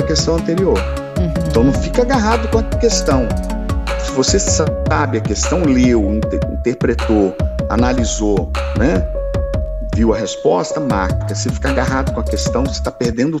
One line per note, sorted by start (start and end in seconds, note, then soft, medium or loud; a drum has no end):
0.00 0.18 C#2 loud
0.00 0.97 C#3 loud
0.00 1.52 C#3 medium
0.00 0.18 E3 medium
0.00 0.38 C#4 medium
0.00 1.51 C#4 medium
0.00 1.52 G#4 medium
0.00 0.16 C#5 loud
0.00 0.19 C#5 loud
0.00 1.52 E5 medium
0.19 0.37 C#2 loud
0.19 1.16 E3 medium
0.19 0.74 E5 medium
0.19 kick medium
0.19 closed hi-hat medium
0.38 1.36 G#3 medium
0.38 closed hi-hat medium
0.57 0.95 C#2 loud
0.57 0.95 C#4 medium
0.57 kick loud
0.57 closed hi-hat medium
0.77 1.55 C#5 loud
0.77 1.14 C#5 medium
0.77 clap loud
0.77 closed hi-hat medium
0.97 1.55 C#4 medium
0.97 closed hi-hat medium
1.16 1.35 B1 loud
1.16 1.32 D#5 medium
1.16 kick medium
1.16 closed hi-hat medium
1.36 1.54 C#2 loud
1.36 1.55 E3 medium
1.36 1.52 C#5 medium
1.36 kick loud
1.36 closed hi-hat soft
1.40 closed hi-hat medium
1.45 closed hi-hat medium
1.50 closed hi-hat medium
1.55 1.74 F#1 loud
1.55 2.52 C#3 medium
1.55 4.64 F#3 medium
1.55 4.64 C#4 medium
1.55 4.64 A4 medium
1.55 1.71 C#5 loud
1.55 4.64 F#5 medium
1.55 kick loud
1.55 closed hi-hat medium
1.74 2.12 F#1 loud
1.74 2.72 F#3 medium
1.74 2.29 D#5 medium
1.74 kick medium
1.74 closed hi-hat medium
1.94 2.92 A3 medium
1.94 closed hi-hat medium
2.13 2.51 C#2 loud
2.13 2.51 C#4 medium
2.13 kick loud
2.13 closed hi-hat medium
2.33 2.70 C#5 medium
2.33 3.30 C#5 loud
2.33 clap loud
2.33 closed hi-hat medium
2.52 2.71 F#1 loud
2.52 3.50 C#4 medium
2.52 kick loud
2.52 closed hi-hat medium
2.72 3.09 F#1 loud
2.72 2.88 D#5 medium
2.72 kick loud
2.72 closed hi-hat medium
2.91 3.29 F#3 medium
2.91 3.08 C#5 medium
2.91 closed hi-hat soft
2.96 closed hi-hat medium
3.01 closed hi-hat medium
3.06 closed hi-hat medium
3.11 3.30 F#1 loud
3.11 4.08 C#3 loud
3.11 3.27 C#5 loud
3.11 kick loud
3.11 closed hi-hat medium
3.30 3.68 F#1 loud
3.30 4.28 F#3 medium
3.30 kick medium
3.30 closed hi-hat medium
3.37 closed hi-hat medium
3.43 closed hi-hat medium
3.50 4.47 A3 medium
3.50 closed hi-hat medium
3.69 4.07 A1 loud
3.69 4.07 C#4 medium
3.69 kick medium
3.69 closed hi-hat medium
3.89 4.67 C#5 loud
3.89 4.25 C#5 medium
3.89 clap loud
3.89 closed hi-hat medium
4.08 4.67 C#4 medium
4.08 closed hi-hat medium
4.28 4.46 F#1 loud
4.28 4.44 D#5 medium
4.28 kick medium
4.28 closed hi-hat medium
4.47 4.66 F#2 loud
4.47 4.67 F#3 medium
4.47 4.63 C#5 medium
4.47 kick loud
4.47 closed hi-hat medium
4.67 4.85 C#2 loud
4.67 4.83 C#5 loud
4.67 kick loud
4.86 5.24 G#2 loud
4.86 5.41 E5 medium
4.86 kick medium
5.25 5.63 C#2 loud
5.25 kick loud
5.44 5.81 C#5 medium
5.44 clap loud
5.64 5.83 C#2 loud
5.64 kick loud
5.84 6.21 C#2 loud
5.84 6.00 D#5 medium
5.84 kick medium
6.03 6.20 C#5 medium
6.23 6.41 C#2 loud
6.23 6.39 C#5 loud
6.23 kick loud
6.42 6.61 C#2 loud
6.42 6.97 E5 medium
6.42 kick medium
6.81 7.18 C#2 loud
6.81 kick medium
7.00 7.37 C#5 medium
7.00 clap loud
7.39 7.58 B1 loud
7.39 7.56 D#5 medium
7.39 kick medium
7.59 7.78 C#2 loud
7.59 7.75 C#5 medium
7.59 kick loud
7.78 7.97 F#1 loud
7.78 7.95 C#5 loud
7.78 kick loud
7.98 8.35 F#1 loud
7.98 kick medium
8.37 8.74 C#2 loud
8.37 kick medium
8.56 8.93 C#5 medium
8.56 clap loud
8.76 8.95 F#1 loud
8.76 kick loud
8.95 9.33 F#1 loud
8.95 9.12 D#5 medium
8.95 kick medium
9.15 9.31 C#5 medium
9.34 9.53 F#1 loud
9.34 9.51 C#5 loud
9.34 kick loud
9.53 9.91 F#1 loud
9.53 10.09 D#5 medium
9.53 kick medium
9.93 10.11 A1 loud
9.93 kick medium
10.12 10.49 C#5 medium
10.51 10.68 D#5 medium
10.70 10.87 C#5 medium
10.90 11.09 C#2 loud
10.90 11.06 C#5 loud
10.90 kick loud
10.90 closed hi-hat medium
11.09 11.47 G#2 loud
11.09 11.65 E5 medium
11.09 kick medium
11.09 closed hi-hat medium
11.29 closed hi-hat medium
11.49 11.86 C#2 loud
11.49 kick loud
11.49 closed hi-hat medium
11.68 12.05 C#5 medium
11.68 clap loud
11.68 closed hi-hat medium
11.87 12.06 C#2 loud
11.87 kick loud
11.87 closed hi-hat medium
12.07 12.44 C#2 loud
12.07 12.23 D#5 medium
12.07 kick loud
12.07 closed hi-hat medium
12.26 12.43 C#5 medium
12.26 closed hi-hat soft
12.31 closed hi-hat medium
12.36 closed hi-hat medium
12.41 closed hi-hat medium
12.46 12.65 C#2 loud
12.46 12.62 C#5 loud
12.46 kick loud
12.46 closed hi-hat medium
12.65 12.84 C#2 loud
12.65 13.13 E5 medium
12.65 kick medium
12.65 closed hi-hat medium
12.85 closed hi-hat medium
13.04 13.13 C#2 loud
13.04 kick medium
13.04 closed hi-hat medium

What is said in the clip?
questão anterior. Uhum. Então não fica agarrado com a questão. Se você sabe a questão, leu, inter interpretou, analisou, né? Viu a resposta, marca. Se ficar agarrado com a questão, você está perdendo